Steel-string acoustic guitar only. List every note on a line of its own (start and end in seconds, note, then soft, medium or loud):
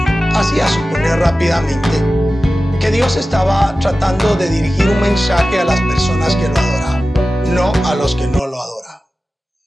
0.07 0.37 A2 medium
0.07 0.37 E3 medium
0.07 0.36 G3 medium
0.07 0.37 A3 medium
0.07 0.37 C#4 medium
0.07 0.38 A4 medium
0.37 0.52 G3 medium
0.37 0.52 A3 medium
0.37 0.51 C#4 medium
0.37 0.50 A4 medium
0.52 0.66 G3 soft
0.52 0.66 A3 soft
0.52 0.66 C#4 soft
0.52 0.67 A4 medium
0.66 0.96 A2 medium
0.66 0.97 E3 medium
0.66 0.95 G3 medium
0.66 0.95 A3 medium
0.66 0.96 C#4 medium
0.66 0.97 A4 medium
0.96 1.11 G3 medium
0.96 1.10 A3 medium
0.96 1.09 C#4 medium
0.96 1.08 A4 medium
1.10 1.41 G3 soft
1.10 1.39 A3 soft
1.10 1.39 C#4 soft
1.39 1.53 G3 soft
1.39 1.54 A3 soft
1.39 1.54 C#4 soft
1.39 1.55 A4 soft
1.54 1.69 G3 medium
1.54 1.69 A3 medium
1.54 1.68 C#4 medium
1.54 1.67 A4 medium
1.69 1.84 G3 soft
1.69 1.84 A3 soft
1.69 1.84 C#4 medium
1.69 1.84 A4 medium
1.84 2.29 A2 medium
1.84 2.29 E3 medium
1.84 2.29 G3 medium
1.84 2.29 A3 medium
1.84 2.28 C#4 medium
1.84 2.27 A4 medium
2.28 2.44 G3 soft
2.28 2.43 A3 soft
2.28 2.43 C#4 medium
2.28 2.43 A4 medium
2.43 2.73 F#2 medium
2.43 2.73 C#3 medium
2.43 2.71 E3 medium
2.43 2.72 A3 medium
2.43 2.73 C#4 medium
2.43 2.74 A4 medium
2.72 2.88 E3 medium
2.72 2.88 A3 medium
2.72 2.87 C#4 medium
2.72 2.86 A4 medium
2.88 3.02 E3 medium
2.88 3.02 A3 medium
2.88 3.02 C#4 medium
2.88 3.03 A4 medium
3.02 3.32 F#2 medium
3.02 3.32 C#3 medium
3.02 3.30 E3 medium
3.02 3.31 A3 medium
3.02 3.32 C#4 medium
3.02 3.33 A4 medium
3.32 3.47 E3 medium
3.32 3.47 A3 medium
3.32 3.46 C#4 medium
3.32 3.46 A4 medium
3.47 3.77 E3 soft
3.47 3.77 A3 soft
3.47 3.76 C#4 soft
3.47 3.75 A4 medium
3.76 3.89 E3 soft
3.76 3.90 A3 soft
3.76 3.91 C#4 medium
3.76 3.91 A4 medium
3.90 4.06 E3 medium
3.90 4.06 A3 medium
3.90 4.05 C#4 medium
3.90 4.04 A4 medium
4.05 4.19 E3 soft
4.05 4.20 A3 medium
4.05 4.20 C#4 soft
4.05 4.20 A4 medium
4.20 4.65 F#2 medium
4.20 4.65 C#3 medium
4.20 4.64 E3 medium
4.20 4.64 A3 medium
4.20 4.63 C#4 medium
4.20 4.62 A4 medium
4.64 4.79 E3 soft
4.64 4.79 A3 soft
4.64 4.79 C#4 medium
4.64 4.79 A4 medium
4.79 5.09 B2 medium
4.79 5.07 F#3 medium
4.79 5.08 B3 medium
4.79 5.09 D4 medium
4.79 5.09 F#4 medium
5.08 5.37 F#3 medium
5.08 5.37 B3 medium
5.08 5.38 D4 medium
5.08 5.38 F#4 medium
5.37 5.68 B2 medium
5.37 5.66 F#3 medium
5.37 5.66 B3 medium
5.37 5.67 D4 medium
5.37 5.68 F#4 medium
5.67 5.82 F#3 medium
5.67 5.83 B3 medium
5.67 5.82 D4 medium
5.67 5.81 F#4 medium
5.82 5.96 B3 soft
5.82 5.97 D4 soft
5.82 5.97 F#4 soft
5.96 6.12 F#3 medium
5.96 6.11 B3 medium
5.96 6.11 D4 medium
5.96 6.09 F#4 medium
6.11 6.25 B3 soft
6.11 6.26 D4 soft
6.11 6.26 F#4 medium
6.26 6.55 F#3 medium
6.26 6.55 B3 medium
6.26 6.56 D4 medium
6.26 6.56 F#4 medium
6.56 7.00 B2 medium
6.56 7.01 F#3 medium
6.56 7.01 B3 medium
6.56 7.00 D4 medium
6.56 6.99 F#4 medium
7.00 7.15 B3 soft
7.00 7.15 D4 soft
7.00 7.15 F#4 medium
7.15 7.45 B2 medium
7.15 7.43 F#3 medium
7.15 7.44 B3 medium
7.15 7.44 D4 medium
7.15 7.45 F#4 medium
7.44 7.73 F#3 medium
7.44 7.74 B3 medium
7.44 7.74 D4 medium
7.44 7.74 F#4 medium
7.74 8.04 B2 medium
7.74 8.02 F#3 medium
7.74 8.03 B3 medium
7.74 8.04 D4 medium
7.74 8.05 F#4 medium
8.04 8.19 F#3 medium
8.04 8.19 B3 medium
8.04 8.18 D4 medium
8.04 8.17 F#4 medium
8.18 8.32 B3 medium
8.18 8.33 D4 soft
8.18 8.33 F#4 medium
8.33 8.39 F#3 medium
8.33 8.39 B3 medium
8.33 8.39 D4 medium
8.33 8.39 F#4 medium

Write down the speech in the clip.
hacía suponer rápidamente que Dios estaba tratando de dirigir un mensaje a las personas que lo adoraban, no a los que no lo adoraban.